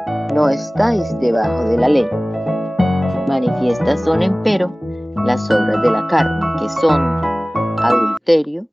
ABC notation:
X:1
M:4/4
L:1/8
Q:"Swing" 1/4=176
K:A
V:1 name="Grand piano"
[df] [ce] [ce]2 [df] [ce]2 [Ac] | [Be]2 [GB] [Bd] [Ac] [ce] [ce]2 | [cf] [ce] [ce]2 [df] [Bd] [GB] [EG] | [EA]6 [ec'e']2 |
[ff'] [ee'] [ec'e']2 [ff'] [ec'e']2 [cc'] | [ebe']2 [Bgb]2 [cc'] [ee'] [ec'e']2 |]
V:2 name="Grand piano" clef=bass
[A,,,A,,]2 [E,A,C]2 [E,,E,]2 [E,A,C]2 | [E,,E,]2 [E,G,D]2 [A,,,A,,]2 [E,A,C]2 | [F,,,F,,]2 [F,^A,C]2 [B,,,B,,F,B,D]2 [E,,E,F,G,D]2 | [A,,,A,,]2 [E,A,C]2 [E,,E,]2 [G,,,G,,]2 |
[A,,,A,,]2 [E,CE]2 [E,,E,]2 [E,CE]2 | [E,,E,]2 [G,D=F]2 [A,,,A,,]2 [A,CE]2 |]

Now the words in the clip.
no estáis debajo de la ley. Manifiestas son, empero, las obras de la carne, que son adulterio,